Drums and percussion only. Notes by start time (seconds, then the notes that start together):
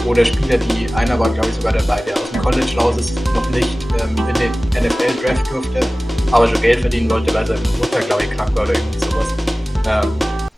0.15 ride
0.24 snare
0.33 kick, ride
0.43 snare
0.52 ride
0.61 snare
0.70 snare, ride
0.88 ride
0.97 kick
1.06 ride
1.25 ride
1.43 snare, ride
1.61 ride
1.70 kick
1.79 kick, open hi-hat
1.89 snare
1.98 ride
2.07 snare
2.16 snare, ride
2.25 snare
2.34 ride
2.44 kick
2.52 snare, ride
2.62 snare, ride
2.71 ride
2.80 snare, ride
2.98 ride
3.07 ride
3.17 snare
3.26 kick, ride
3.35 snare
3.44 ride
3.53 snare
3.62 snare, ride
3.80 ride
3.90 kick
3.99 ride
4.17 ride
4.35 snare, ride
4.54 ride
4.63 kick
4.72 kick, open hi-hat
4.81 snare
4.90 snare, ride
5.00 snare, ride
5.08 snare, ride
5.18 snare
5.27 ride
5.36 kick
5.45 ride
5.63 ride
5.82 snare, ride
6.00 ride
6.09 snare
6.18 kick, ride
6.28 snare
6.37 ride
6.46 snare
6.55 snare, ride
6.73 ride
6.83 kick
6.91 ride
7.10 ride
7.28 snare, ride
7.46 ride
7.56 snare
7.65 kick, open hi-hat
7.74 snare
7.83 snare, ride
7.93 snare, ride
8.01 snare, ride
8.11 snare, ride
8.20 snare, ride
8.38 ride
8.47 kick
8.56 ride
8.66 snare
8.75 snare, ride
8.93 ride
9.02 snare, ride
9.11 kick, ride
9.20 snare
9.29 ride
9.39 snare
9.48 snare, ride
9.66 ride
9.75 kick
9.84 ride
10.03 ride
10.21 snare, ride
10.39 ride